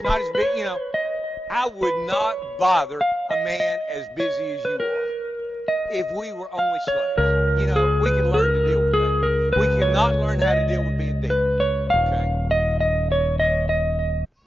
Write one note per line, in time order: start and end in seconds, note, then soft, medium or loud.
0.05 0.34 B4 soft
0.35 0.82 C#5 soft
0.82 0.94 B4 soft
0.94 1.82 D#5 medium
1.83 2.12 B4 soft
2.12 2.98 C#5 medium
3.01 3.30 F5 medium
3.31 3.59 D#5 medium
3.60 4.16 D#5 medium
4.20 4.67 C#5 medium
4.65 4.79 B4 medium
4.80 5.72 A#4 soft
5.68 6.84 D#5 medium
6.59 6.87 F5 medium
6.88 7.19 C#5 medium
7.18 9.52 C#2 soft
7.18 7.76 A#4 medium
7.76 8.05 G#4 medium
8.06 8.34 B4 medium
8.34 8.91 A#4 medium
8.93 9.26 G#4 medium
9.23 9.52 A#4 medium
9.53 11.90 C#2 soft
9.53 9.82 B4 medium
9.82 10.41 C#5 medium
10.42 11.35 D#5 medium
11.30 11.63 B4 medium
11.60 11.90 C#5 medium
11.90 14.26 D#1 soft
11.90 12.51 F5 medium
12.51 12.79 D#5 medium
12.80 13.11 D#5 medium
13.12 13.39 C#5 medium
13.40 13.68 D#5 medium
13.69 14.26 D#5 medium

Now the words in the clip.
not as big, you know. I would not bother a man as busy as you are if we were only slaves. You know, we can learn to deal with that. We cannot learn how to deal with being dead. Okay?